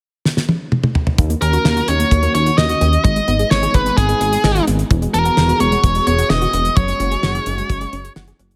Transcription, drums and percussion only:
0.25 snare
0.37 snare
0.49 high tom
0.72 mid tom
0.83 mid tom
0.95 floor tom
1.07 floor tom
1.18 kick, closed hi-hat
1.30 closed hi-hat
1.42 closed hi-hat
1.53 closed hi-hat
1.65 snare
1.77 closed hi-hat
1.88 closed hi-hat
2.00 closed hi-hat
2.11 kick, closed hi-hat
2.23 closed hi-hat
2.35 closed hi-hat
2.46 closed hi-hat
2.58 snare
2.69 closed hi-hat
2.81 closed hi-hat
2.93 closed hi-hat
3.04 kick, closed hi-hat
3.16 closed hi-hat
3.28 closed hi-hat
3.39 closed hi-hat
3.51 snare
3.63 closed hi-hat
3.74 kick, closed hi-hat
3.86 closed hi-hat
3.98 kick, closed hi-hat
4.09 closed hi-hat
4.21 closed hi-hat
4.33 closed hi-hat
4.44 snare
4.56 closed hi-hat
4.67 closed hi-hat
4.79 closed hi-hat
4.91 kick, closed hi-hat
5.02 closed hi-hat
5.14 closed hi-hat
5.25 closed hi-hat
5.37 snare
5.49 closed hi-hat
5.60 closed hi-hat
5.72 closed hi-hat
5.84 kick, closed hi-hat
5.95 closed hi-hat
6.07 closed hi-hat
6.19 closed hi-hat
6.30 snare
6.42 closed hi-hat
6.53 closed hi-hat
6.65 closed hi-hat
6.77 kick, closed hi-hat
6.88 closed hi-hat
7.00 closed hi-hat
7.11 closed hi-hat
7.23 snare
7.35 closed hi-hat
7.46 closed hi-hat
7.58 closed hi-hat
7.70 kick, closed hi-hat
7.81 closed hi-hat
7.93 closed hi-hat
8.05 closed hi-hat
8.16 snare
8.28 closed hi-hat
8.39 closed hi-hat
8.51 closed hi-hat

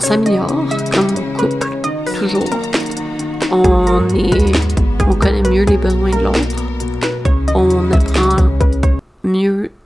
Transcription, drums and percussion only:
0.03 closed hi-hat
0.26 closed hi-hat
0.49 closed hi-hat
0.71 closed hi-hat
0.79 closed hi-hat
0.86 closed hi-hat
0.94 snare, clap, closed hi-hat
1.01 closed hi-hat
1.09 closed hi-hat
1.16 closed hi-hat
1.39 closed hi-hat
1.51 closed hi-hat
1.61 cross-stick, closed hi-hat
1.84 closed hi-hat
2.06 open hi-hat
2.29 closed hi-hat
2.35 closed hi-hat
2.41 closed hi-hat
2.46 closed hi-hat
2.52 closed hi-hat
2.64 closed hi-hat
2.74 snare, clap, closed hi-hat
2.80 closed hi-hat
2.86 closed hi-hat
2.91 closed hi-hat
2.97 closed hi-hat
3.19 closed hi-hat
3.42 cross-stick, snare, clap, closed hi-hat
3.64 kick, closed hi-hat
3.87 closed hi-hat
4.09 closed hi-hat
4.32 kick, closed hi-hat
4.40 closed hi-hat
4.47 closed hi-hat
4.55 snare, clap, closed hi-hat
4.62 closed hi-hat
4.70 closed hi-hat
4.77 kick, closed hi-hat
5.00 kick, closed hi-hat
5.12 closed hi-hat
5.22 kick, cross-stick, closed hi-hat
5.45 closed hi-hat
5.67 kick, closed hi-hat
5.90 closed hi-hat
6.12 closed hi-hat
6.35 snare, clap, closed hi-hat
6.43 closed hi-hat
6.50 closed hi-hat
6.58 closed hi-hat
6.80 closed hi-hat
7.03 cross-stick, snare, clap, closed hi-hat
7.25 kick, closed hi-hat
7.48 closed hi-hat
7.70 closed hi-hat
7.93 kick, closed hi-hat
8.00 closed hi-hat
8.08 closed hi-hat
8.15 snare, clap, closed hi-hat
8.23 closed hi-hat
8.30 closed hi-hat
8.38 kick, closed hi-hat
8.61 kick, closed hi-hat
8.73 closed hi-hat
8.83 kick, cross-stick, closed hi-hat

